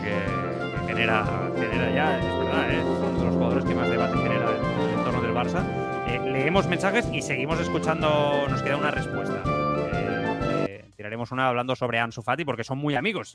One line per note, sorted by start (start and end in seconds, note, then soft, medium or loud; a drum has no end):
0.00 0.20 F2 medium
0.00 0.72 F4 medium
0.00 0.72 F5 medium
0.10 0.18 F3 medium
0.10 0.17 C4 medium
0.10 0.18 C4 medium
0.10 0.18 F4 medium
0.10 0.18 A4 medium
0.10 0.27 C5 loud
0.10 0.16 C6 medium
0.10 snare medium
0.27 0.67 C2 medium
0.27 0.35 D5 loud
0.27 0.42 D6 loud
0.27 concert bass drum medium
0.27 snare medium
0.43 0.49 C4 medium
0.43 0.49 F4 medium
0.43 0.49 A4 medium
0.43 0.51 E5 medium
0.43 0.49 E6 medium
0.59 0.66 F3 medium
0.59 0.65 C4 medium
0.59 0.66 C4 medium
0.59 0.66 F4 medium
0.59 0.66 A4 medium
0.59 0.74 F5 loud
0.59 0.74 F6 loud
0.59 snare medium
0.74 1.16 F2 loud
0.74 1.20 F4 medium
0.74 0.91 C5 loud
0.74 1.20 F5 medium
0.74 0.81 C6 loud
0.74 concert bass drum medium
0.74 snare medium
0.91 0.98 C4 medium
0.91 0.98 F4 medium
0.91 0.98 A4 medium
0.91 1.06 E5 loud
0.91 0.97 E6 loud
1.06 1.13 F3 medium
1.06 1.13 C4 medium
1.06 1.14 F4 medium
1.06 1.14 A4 medium
1.06 1.24 D5 loud
1.06 1.23 D6 medium
1.22 1.64 C2 loud
1.22 1.68 F4 medium
1.22 1.30 C5 loud
1.22 1.68 F5 medium
1.22 1.39 C6 loud
1.22 concert bass drum medium
1.22 snare medium
1.40 1.46 C4 medium
1.40 1.46 F4 medium
1.40 1.46 A4 medium
1.40 1.47 D5 loud
1.40 1.46 D6 loud
1.55 1.61 F3 loud
1.55 1.62 C4 loud
1.55 1.62 C4 medium
1.55 1.62 F4 medium
1.55 1.62 A4 medium
1.55 1.71 C5 loud
1.55 1.63 C6 loud
1.55 snare medium
1.71 2.12 F2 loud
1.71 3.60 G4 loud
1.71 3.44 A#4 loud
1.71 3.65 E5 loud
1.71 3.45 A#5 loud
1.71 concert bass drum medium
1.71 snare medium
1.71 crash soft
1.88 1.94 C#4 medium
1.88 1.94 E4 medium
1.88 1.94 G4 medium
2.04 2.10 G3 loud
2.04 2.10 C#4 loud
2.04 2.10 C#4 medium
2.04 2.10 E4 medium
2.04 2.10 G4 medium
2.04 snare medium
2.21 2.61 F2 loud
2.21 concert bass drum medium
2.21 snare medium
2.37 2.43 C#4 medium
2.37 2.43 E4 medium
2.37 2.43 G4 medium
2.51 2.57 G3 loud
2.51 2.58 C#4 loud
2.51 2.59 C#4 medium
2.51 2.59 E4 medium
2.51 2.59 G4 medium
2.51 snare medium
2.69 3.09 F2 loud
2.69 concert bass drum loud
2.69 snare medium
2.85 2.91 C#4 loud
2.85 2.91 E4 loud
2.85 2.91 G4 loud
3.00 3.06 G3 loud
3.00 3.06 C#4 loud
3.00 3.08 C#4 loud
3.00 3.07 E4 loud
3.00 3.07 G4 loud
3.17 3.58 F2 loud
3.17 concert bass drum medium
3.17 snare medium
3.33 3.39 C#4 loud
3.33 3.39 E4 loud
3.33 3.39 G4 medium
3.48 3.55 G3 loud
3.48 3.54 C#4 loud
3.48 3.56 C#4 loud
3.48 3.55 E4 loud
3.48 3.56 G4 loud
3.48 snare medium
3.64 4.06 F2 loud
3.64 4.57 A4 loud
3.64 3.73 C5 loud
3.64 4.57 F5 loud
3.64 3.71 C6 loud
3.64 concert bass drum medium
3.64 snare medium
3.64 crash soft
3.81 3.88 C4 loud
3.81 3.88 F4 loud
3.81 3.87 A4 loud
3.81 3.96 F5 loud
3.81 3.87 F6 loud
3.96 4.04 A3 loud
3.96 4.03 C4 loud
3.96 4.04 F4 medium
3.96 4.04 A4 medium
3.96 4.12 E5 loud
3.96 4.02 E6 loud
3.96 snare medium
4.12 4.54 C2 loud
4.12 4.29 D5 loud
4.12 4.27 D6 loud
4.12 concert bass drum medium
4.12 snare medium
4.28 4.36 C4 medium
4.28 4.36 F4 medium
4.28 4.36 A4 medium
4.28 4.46 C5 loud
4.28 4.34 C6 loud
4.44 4.52 A3 loud
4.44 4.52 C4 medium
4.44 4.53 C4 loud
4.44 4.52 F4 medium
4.44 4.52 A4 medium
4.44 4.60 D5 loud
4.44 4.50 D6 loud
4.44 snare medium
4.61 5.02 A#1 loud
4.61 5.55 A4 loud
4.61 4.78 C5 loud
4.61 5.55 D5 loud
4.61 4.76 C6 loud
4.61 concert bass drum loud
4.61 snare medium
4.77 4.84 D4 medium
4.77 4.84 F4 medium
4.77 4.84 A4 medium
4.77 4.93 A#4 loud
4.77 4.83 A#5 loud
4.93 5.00 A3 medium
4.93 5.00 D4 loud
4.93 5.00 D4 medium
4.93 5.00 F4 medium
4.93 5.00 A4 medium
4.93 5.10 D5 loud
4.93 5.08 D6 loud
5.09 5.51 F2 loud
5.09 5.34 C5 loud
5.09 5.32 C6 loud
5.09 concert bass drum medium
5.09 snare medium
5.26 5.32 D4 medium
5.26 5.32 F4 medium
5.26 5.32 A4 medium
5.34 5.39 A#4 loud
5.34 5.38 A#5 medium
5.42 5.50 A3 medium
5.42 5.48 D4 medium
5.42 5.49 D4 medium
5.42 5.48 F4 medium
5.42 5.57 A4 loud
5.42 5.48 A4 medium
5.42 5.49 A5 medium
5.42 snare medium
5.56 5.95 C2 loud
5.56 7.30 G4 loud
5.56 6.51 G4 medium
5.56 6.55 F5 medium
5.56 7.31 G5 medium
5.56 concert bass drum medium
5.56 snare medium
5.56 crash soft
5.75 5.81 C4 medium
5.75 5.81 F4 medium
5.75 5.81 G4 medium
5.91 5.98 G3 medium
5.91 5.97 C4 medium
5.91 5.97 F4 medium
5.91 5.98 F4 medium
5.91 5.97 G4 medium
5.91 snare medium
6.07 6.47 G1 medium
6.07 6.40 G3 medium
6.07 concert bass drum medium
6.07 snare medium
6.23 6.29 C4 medium
6.23 6.29 F4 medium
6.23 6.29 G4 medium
6.39 6.45 G3 medium
6.39 6.57 A#3 medium
6.39 6.45 C4 medium
6.39 6.46 F4 medium
6.39 6.45 F4 medium
6.39 6.45 G4 medium
6.39 snare medium
6.55 6.95 C2 medium
6.55 6.70 C4 medium
6.55 7.31 G4 medium
6.55 7.32 E5 medium
6.55 concert bass drum medium
6.55 snare medium
6.71 6.77 C4 medium
6.71 6.78 D4 medium
6.71 6.77 E4 medium
6.71 6.77 G4 medium
6.87 6.93 G3 medium
6.87 6.93 C4 medium
6.87 6.93 E4 medium
6.87 7.04 E4 medium
6.87 6.93 G4 medium
7.03 7.44 G1 medium
7.03 7.21 A#3 medium
7.03 concert bass drum medium
7.03 snare medium
7.19 7.25 C4 medium
7.19 7.36 D4 medium
7.19 7.24 E4 medium
7.19 7.25 G4 medium
7.34 7.42 G3 medium
7.34 7.51 C4 medium
7.34 7.42 C4 medium
7.34 7.41 E4 medium
7.34 7.42 G4 medium
7.50 7.91 F2 loud
7.50 7.95 A4 medium
7.50 7.82 C5 loud
7.50 7.96 F5 medium
7.50 7.85 C6 loud
7.50 concert bass drum medium
7.50 snare medium
7.50 crash medium
7.68 7.73 C4 medium
7.68 7.73 F4 medium
7.68 7.74 A4 medium
7.82 7.88 A3 medium
7.82 7.88 C4 medium
7.82 7.89 C4 medium
7.82 7.89 F4 medium
7.82 7.89 A4 medium
7.82 8.00 E5 loud
7.82 8.01 E6 loud
7.82 snare medium
7.98 8.40 C2 loud
7.98 8.44 A4 medium
7.98 8.44 F5 medium
7.98 8.15 F5 loud
7.98 8.16 F6 loud
7.98 concert bass drum medium
7.98 snare medium
8.14 8.21 C4 medium
8.14 8.21 F4 medium
8.14 8.21 A4 medium
8.14 8.21 G5 loud
8.14 8.30 G6 loud
8.29 8.39 A3 medium
8.29 8.37 C4 medium
8.29 8.39 C4 medium
8.29 8.37 F4 medium
8.29 8.37 A4 medium
8.29 8.37 A5 loud
8.29 8.46 A6 loud
8.29 snare medium
8.45 8.88 C2 loud
8.45 8.94 G4 medium
8.45 8.76 E5 loud
8.45 8.94 G5 medium
8.45 8.77 E6 loud
8.45 concert bass drum medium
8.45 snare medium
8.63 8.70 C4 medium
8.63 8.69 G4 medium
8.78 8.85 G3 loud
8.78 8.84 C4 medium
8.78 8.85 C4 medium
8.78 8.85 G4 medium
8.78 8.86 E5 loud
8.78 8.94 E6 loud
8.95 9.36 G1 loud
8.95 9.41 G4 medium
8.95 9.41 G5 medium
8.95 9.04 G5 loud
8.95 9.01 G6 loud
8.95 concert bass drum medium
8.95 snare medium
9.11 9.17 C4 medium
9.11 9.18 G4 medium
9.11 9.21 F5 loud
9.11 9.19 F6 loud
9.26 9.33 G3 medium
9.26 9.33 C4 medium
9.26 9.33 G4 medium
9.26 9.36 E5 loud
9.26 9.34 E6 loud
9.26 snare medium
9.44 9.85 D2 loud
9.44 9.92 A4 loud
9.44 9.74 D5 loud
9.44 9.91 F5 loud
9.44 9.76 D6 loud
9.44 concert bass drum medium
9.44 snare medium
9.44 crash soft
9.60 9.66 A3 medium
9.60 9.66 D4 medium
9.60 9.66 F4 medium
9.75 9.82 F3 loud
9.75 9.81 A3 loud
9.75 9.82 A3 medium
9.75 9.82 D4 medium
9.75 9.82 F4 medium
9.75 9.85 E5 loud
9.75 9.90 E6 loud
9.75 snare medium
9.91 10.32 A1 loud
9.91 10.38 A4 loud
9.91 10.38 F5 medium
9.91 10.00 F5 loud
9.91 9.97 F6 loud
9.91 concert bass drum medium
9.91 snare medium
10.06 10.14 A3 medium
10.06 10.14 D4 medium
10.06 10.14 F4 medium
10.06 10.23 G5 loud
10.06 10.22 G6 loud
10.22 10.31 F3 loud
10.22 10.30 A3 loud
10.22 10.30 A3 medium
10.22 10.30 D4 medium
10.22 10.30 F4 medium
10.22 10.32 A5 loud
10.22 10.28 A6 loud
10.22 snare medium
10.39 10.66 G1 loud
10.39 10.66 A#4 loud
10.39 10.66 D5 loud
10.39 10.66 E5 loud
10.39 10.66 E6 loud
10.39 concert bass drum medium
10.39 snare medium
10.57 10.63 A#3 loud
10.57 10.63 D4 medium
10.57 10.63 G4 medium